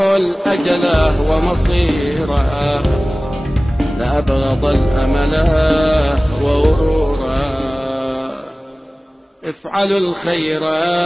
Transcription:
0.45 snare
0.58 snare
0.70 snare
0.83 snare
0.92 F1 F3 G#3 C4 D#4 G4, kick, closed hi-hat
1.17 closed hi-hat
1.29 F3 G#3 C4 D#4 G4
1.42 closed hi-hat
1.55 F1
1.65 C2 D#4 A#4, kick, closed hi-hat
1.78 F1
1.88 F3 G#3 C4 D#4 G4, snare, closed hi-hat
2.13 C2, closed hi-hat
2.37 G#1, kick, closed hi-hat
2.50 snare
2.61 C2, closed hi-hat
2.74 F3 G#3 C4 D#4 F4
2.84 F1 F3 G#3 C4 D#4 G4, kick, closed hi-hat
3.09 closed hi-hat
3.21 F3 G#3 C4 D#4 G4
3.33 closed hi-hat
3.45 F1
3.56 C2 D#4 G4 G#5, kick, closed hi-hat
3.68 F1 F5
3.79 F3 G#3 C4 D#4 F4 F5, snare, closed hi-hat
4.03 C2 D#5, closed hi-hat
4.26 G#1 D#5, kick, closed hi-hat
4.41 snare
4.50 C2, closed hi-hat
4.62 F3 G#3 C4 D#4 G4
4.73 F1 F3 G#3 C4 D#4 G4, kick, closed hi-hat
4.99 closed hi-hat
5.09 F3 G#3 C4 D#4 A#4
5.22 closed hi-hat
5.35 F1
5.45 C2 D#4 F4, kick, closed hi-hat
5.58 F1
5.70 F3 G#3 C4 D#4 A#4, snare, closed hi-hat
5.93 C2, closed hi-hat
6.17 G#1, kick, closed hi-hat
6.31 snare
6.40 C2, closed hi-hat
6.52 F3 G#3 C4 D#4 G4
6.63 F1 F3 G#3 C4 D#4 A#4, kick, closed hi-hat
6.89 closed hi-hat
7.00 F3 G#3 C4 D#4 G#4
7.13 closed hi-hat
7.25 F1
7.36 C2 D#4 G#4, kick, closed hi-hat
7.48 F1
7.60 F3 G#3 C4 D#4 G4, snare, closed hi-hat
7.84 G#1, closed hi-hat
8.08 G1, kick, closed hi-hat
8.21 snare
8.31 F1, closed hi-hat
8.45 F3 G#3 C4 D#4 G4

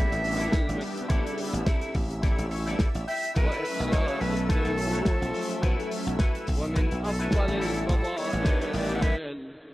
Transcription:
Already playing: G3 B3 D4 E4 G4 A4 D5 E5 E6
0.12 A1, closed hi-hat
0.24 open hi-hat
0.39 E4 G4 A4 D5, closed hi-hat
0.52 kick, snare, closed hi-hat
0.69 A1, closed hi-hat
0.81 muted clean electric guitar stroke, open hi-hat
0.97 closed hi-hat
1.08 A1 E4 G4 A4 D5, kick, closed hi-hat
1.27 closed hi-hat
1.38 G3 B3 D4 E4, open hi-hat
1.53 A1 G3 B3 D4 E4, closed hi-hat
1.65 E4 G4 A4 E5, kick, snare, closed hi-hat
1.81 closed hi-hat
1.94 A1, kick, open hi-hat
2.11 closed hi-hat
2.22 E4 G4 A4 D5, kick, closed hi-hat
2.38 A1, closed hi-hat
2.51 C#5, open hi-hat
2.66 G3 B3 D4 E4 G4 A4 D5, closed hi-hat
2.79 D5, kick, snare, closed hi-hat
2.95 A1, closed hi-hat
3.07 E5 G5, muted clean electric guitar stroke, open hi-hat
3.24 closed hi-hat
3.34 B1 E4 F#4 A4 B4, kick, closed hi-hat
3.52 closed hi-hat
3.64 F#3 A3 C#4 E4, open hi-hat
3.79 B1 F#3 A3 C#4 A4, closed hi-hat
3.92 E4 F#4 A4 B4 C#5, kick, snare, closed hi-hat
4.08 closed hi-hat
4.21 B1 B4, open hi-hat
4.37 closed hi-hat
4.48 E4 F#4 A4 B4, kick, snare, closed hi-hat
4.65 B1, closed hi-hat
4.78 open hi-hat
4.92 E4 F#4 A4 C#5, closed hi-hat
5.05 A4, kick, snare, closed hi-hat
5.22 B1, closed hi-hat
5.33 muted clean electric guitar stroke, open hi-hat
5.50 closed hi-hat
5.61 B1 E4 F#4 A4 B4, kick, closed hi-hat
5.80 closed hi-hat
5.91 F#3 A3 C#4 E4, open hi-hat
6.07 B1 F#3 A3 C#4 E4, closed hi-hat
6.18 E4 F#4 A4 B4, kick, snare, closed hi-hat
6.35 closed hi-hat
6.47 B1, kick, open hi-hat
6.64 closed hi-hat
6.75 E4 F#4 A4 B4, kick, closed hi-hat
6.91 B1, closed hi-hat
7.04 A4, open hi-hat
7.19 F#3 A3 C#4 E4 F#4 A4 B4, closed hi-hat
7.31 kick, snare, closed hi-hat
7.48 A1 F#3 A3 C#4 E4, closed hi-hat
7.59 G3 B3 D4 E4 G4 A4 D5, open hi-hat
7.76 closed hi-hat
7.89 A1 A4 E5 E6, kick, closed hi-hat
8.04 closed hi-hat
8.17 G3 B3 D4 E4 C#5, open hi-hat
8.33 A1 G3 B3 D4 G4, closed hi-hat
8.44 E4 G4 A4 B4, kick, snare, closed hi-hat
8.61 closed hi-hat
8.73 A1 D5, open hi-hat
8.89 closed hi-hat
8.95 F#5
9.01 E4 G4 A4 B4 E5, kick, snare, closed hi-hat

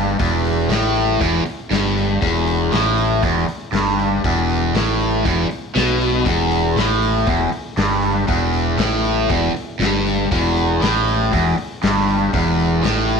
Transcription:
Already playing: G1 G2
0.19 E1 E2, kick, open hi-hat
0.45 open hi-hat
0.69 A1 A2, snare, open hi-hat
0.96 open hi-hat
1.20 E1 E2, kick, open hi-hat
1.45 muted fingered electric bass stroke, muted overdriven electric guitar stroke, open hi-hat
1.71 G1 G2, snare, open hi-hat
1.86 snare
1.98 open hi-hat
2.22 E1 E2, kick, open hi-hat
2.47 open hi-hat
2.72 A1 A2, snare, open hi-hat
2.98 open hi-hat
3.23 E1 E2, kick, open hi-hat
3.48 muted overdriven electric guitar stroke, muted fingered electric bass stroke, open hi-hat
3.72 G1 G2, snare, open hi-hat
3.88 snare
3.99 open hi-hat
4.24 E1 E2, kick, open hi-hat
4.50 open hi-hat
4.74 A1 A2, snare, open hi-hat
5.00 open hi-hat
5.25 E1 E2, kick, open hi-hat
5.50 muted fingered electric bass stroke, muted overdriven electric guitar stroke, open hi-hat
5.75 B1 B2, snare, open hi-hat
6.01 open hi-hat
6.26 E1 E2, kick, open hi-hat
6.51 open hi-hat
6.75 A1 A2, snare, open hi-hat
7.02 open hi-hat
7.27 E1 E2, kick, open hi-hat
7.51 muted fingered electric bass stroke, muted overdriven electric guitar stroke, open hi-hat
7.77 G1 G2, snare, open hi-hat
7.92 snare
8.03 open hi-hat
8.27 E1 E2, kick, open hi-hat
8.53 open hi-hat
8.78 A1 A2, snare, open hi-hat
9.04 open hi-hat
9.29 E1 E2, kick, open hi-hat
9.54 muted fingered electric bass stroke, muted overdriven electric guitar stroke, open hi-hat
9.79 G1 G2, snare, open hi-hat
10.06 open hi-hat
10.31 E1 E2, kick, open hi-hat
10.57 open hi-hat
10.81 A1 A2, snare, open hi-hat
11.08 open hi-hat
11.32 E1 E2, kick, open hi-hat
11.58 muted fingered electric bass stroke, muted overdriven electric guitar stroke, open hi-hat
11.83 G1 G2, snare, open hi-hat
11.97 snare
12.08 open hi-hat
12.33 E1 E2, kick, open hi-hat
12.59 open hi-hat
12.83 A1 A2, snare, open hi-hat
13.09 open hi-hat

